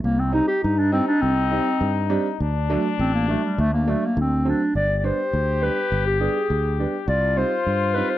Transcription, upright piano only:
X:1
M:2/4
L:1/16
Q:1/4=102
K:none
V:1 name="Upright piano"
z2 [G,C_E] z3 [G,CE] z | z2 [G,C_E] z3 [G,CD] z | z2 [^F,A,D] z3 [F,A,D] z | z2 [^F,A,D] z3 [F,A,C] z |
z2 [G,B,D] z3 [G,B,D] z | z2 [G,B,D] z3 [G,B,D] z | z2 [G,C_E] z3 [G,CE] z |]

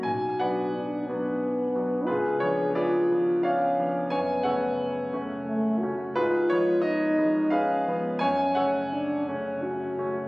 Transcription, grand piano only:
X:1
M:3/4
L:1/8
Q:1/4=88
K:F#m
V:1 name="Grand piano"
g [Bdf]4 z | [^EGB] c [GBd]2 [cd^e]2 | [cg] [Acf]4 z | [=F_A_c] ^c ^d2 [A_c=f]2 |
[cg] [Acf]4 z |]
V:2 name="Grand piano"
B,,, [F,B,D]2 [F,B,D]2 [F,B,D] | C,, [^E,B,D]2 [E,B,D]2 [E,B,D] | F,, [C,A,C]2 [C,A,C]2 [C,A,C] | _A,, [=F,_A,_C]2 [F,A,C]2 [F,A,C] |
F,, [C,A,C]2 [C,A,C]2 [C,A,C] |]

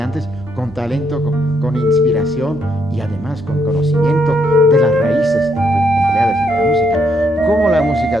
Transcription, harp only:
X:1
M:6/8
L:1/8
Q:3/8=45
K:Gm
V:1 name="Harp"
G,, D D, B, A B, | G,, D D, B, A B, | G,, B, [Ad] E,, B, [Gd] |]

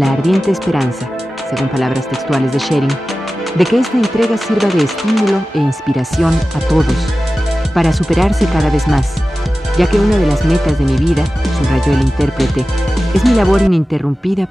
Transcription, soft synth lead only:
X:1
M:4/4
L:1/16
Q:1/4=158
K:Am
V:1 name="Soft synth lead"
e3 c z c2 z4 e2 z e2- | e z4 z e4 g4- g z | d2 z B z B2 z4 d2 z d2- | d z4 z g4 a4- a z |
e3 c z c2 z4 e2 z e2- | e z4 z e3 z g4- g z | d2 z B z B2 z4 d2 z d2- | d z4 z g3 z a6 |
e2 z c z c2 z4 e2 z e2 |]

